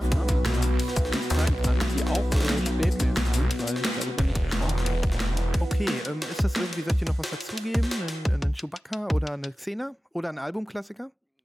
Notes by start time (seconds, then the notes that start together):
Already playing: B1 B3 F#4 B4
0.12 kick, closed hi-hat, ride
0.29 kick, snare, closed hi-hat, ride, shaker
0.46 B1, snare, closed hi-hat, ride
0.54 snare, shaker
0.62 snare, open hi-hat, ride, shaker
0.79 closed hi-hat, open hi-hat
0.88 snare
0.96 B1, kick, closed hi-hat, ride, shaker
1.05 snare
1.13 snare, closed hi-hat, ride
1.22 snare, shaker
1.30 D#2, snare, closed hi-hat, ride, shaker
1.35 snare, ride
1.39 snare, ride
1.47 B1, kick, closed hi-hat, ride
1.64 kick, snare, closed hi-hat, ride, shaker
1.81 B1, snare, closed hi-hat, ride
1.90 snare, shaker
1.98 snare, closed hi-hat, ride, shaker
2.07 snare
2.15 closed hi-hat, ride
2.32 kick, snare, closed hi-hat, ride, shaker
2.36 snare, ride
2.40 snare, ride
2.45 snare, ride
2.49 snare, closed hi-hat, ride
2.58 shaker
2.66 snare, closed hi-hat, ride, shaker
2.83 kick, closed hi-hat, ride
2.91 shaker
3.00 kick, snare, closed hi-hat, ride, shaker
3.17 B1, snare, closed hi-hat, ride
3.25 snare, shaker
3.34 snare, open hi-hat, ride, shaker
3.51 closed hi-hat, ride
3.59 snare, shaker
3.68 closed hi-hat, ride, shaker
3.76 snare
3.85 snare, closed hi-hat, ride
3.93 snare, shaker
4.02 snare, closed hi-hat, ride, shaker
4.18 E1 E4 B4 F#5, kick, closed hi-hat, ride
4.35 kick, closed hi-hat, ride
4.52 E1, snare, closed hi-hat, ride
4.61 snare
4.69 closed hi-hat, ride
4.78 snare
4.86 closed hi-hat, ride
5.03 kick, closed hi-hat, ride
5.12 snare
5.20 snare, closed hi-hat, ride
5.37 snare, closed hi-hat, ride
5.54 kick, closed hi-hat, ride
5.71 kick, closed hi-hat, ride
5.88 snare, closed hi-hat, ride
5.96 snare
6.05 closed hi-hat, ride
6.22 snare, closed hi-hat, ride
6.30 snare
6.39 kick, closed hi-hat
6.56 snare, closed hi-hat, ride
6.64 snare
6.73 snare, closed hi-hat, ride
6.90 kick, closed hi-hat, ride
7.07 kick, closed hi-hat, ride
7.24 snare, closed hi-hat, ride
7.32 snare
7.40 closed hi-hat, ride
7.49 snare
7.57 closed hi-hat, ride
7.74 kick, closed hi-hat, ride
7.83 snare
7.91 snare, closed hi-hat, ride
8.08 snare, closed hi-hat, ride
8.25 kick, closed hi-hat
8.42 kick, closed hi-hat
8.59 closed hi-hat
8.76 closed hi-hat
8.93 closed hi-hat
9.10 kick, closed hi-hat
9.27 closed hi-hat
9.44 closed hi-hat